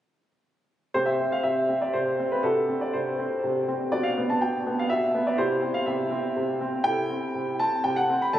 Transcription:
0.94 C3 C4 G4 C5
1.06 E5
1.20 C4
1.32 F5
1.43 C3 E5
1.69 C4
1.82 D5
1.93 C3 C5
2.20 C4
2.32 B4
2.43 C3 D4 F#4 A4
2.69 C4
2.81 D5
2.93 C3 C5
3.19 C4
3.43 C3
3.68 C4
3.92 B2 D4 G4 D5
4.03 F5
4.17 B3
4.30 A5
4.41 B2 G5
4.66 B3
4.79 F5
4.90 B2 E5
5.14 B3
5.27 D5
5.38 C3 E4 G4 C5
5.62 C4
5.74 F5
5.86 C3 E5
6.11 C4
6.36 C3
6.61 C4
6.84 C3 E4 A4 G5
7.10 C4
7.35 C3
7.60 C4 A5
7.84 C3 G5
7.96 F#5
8.10 C4
8.22 B5
8.33 D3 D4 A4 A5

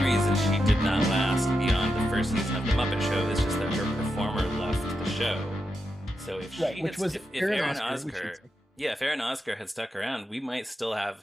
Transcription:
Already playing: G1 G2
0.04 F4
0.35 E4, open hi-hat
0.59 C4
0.68 D1 D2, kick
0.81 D4
1.01 C2 C3 E4, snare, open hi-hat
1.24 F4
1.68 D1 D2, kick, open hi-hat
2.36 C2 C3, snare, open hi-hat
2.69 G1 G2 F3 A3 D4, kick
3.03 D5, open hi-hat
3.37 F1 F2 B4, kick
3.70 D1 D2 F3 A3 D4, snare, open hi-hat
4.05 A4
4.37 D1 D2 F3 A3 D4 G4, kick, open hi-hat
4.60 F4
4.73 F1 F2, kick
4.84 G4
5.06 G1 G2, snare, open hi-hat
5.37 F3 A3 D4
5.75 open hi-hat
6.08 D1 D2, kick
6.40 C2 C3, snare, open hi-hat
7.07 D1 D2 F3 A3 D4 B4, kick, open hi-hat
7.56 A4
7.75 C2 C3, snare, open hi-hat
8.07 G1 G2 G4, kick
8.44 open hi-hat
8.78 D1 D2 F3 A3 D4, kick
9.12 snare
9.46 mid tom
9.62 floor tom

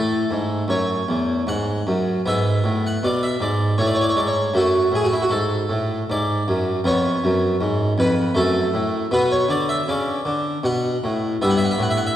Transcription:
Already playing: A2 A3 A4
0.31 G#2
0.68 F#2 C#5
1.08 E2
1.47 G#2 F#5
1.87 F#2
2.26 G#2 B3 E5
2.64 A2
2.87 F#5
3.03 B2 D5
3.23 E5
3.41 G#2 D5
3.78 A2 A3 C#5
3.87 D5
3.95 C#5
4.01 D5
4.09 C#5
4.16 G#2 D5
4.27 C#5
4.54 F#2 A3 F#4
4.92 A2 G#4
5.04 F#4
5.13 E4
5.22 F#4
5.30 G#2 A4
5.69 A2
6.10 G#2 D5
6.48 F#2
6.84 F2 B3 C#5
7.24 F#2
7.61 G#2
7.98 F2 B4
8.34 F#2 A3 A4
8.74 A2
9.11 B2 B3 B4
9.32 C#5
9.48 D3 D5
9.69 E5
9.88 C#3 D5
10.25 D3
10.63 B2 F#5
11.04 A2
11.42 G2 B3 E5
11.50 F#5
11.57 E5
11.64 F#5
11.71 E5
11.79 A2 F#5
11.90 E5
11.97 F#5
12.07 E5

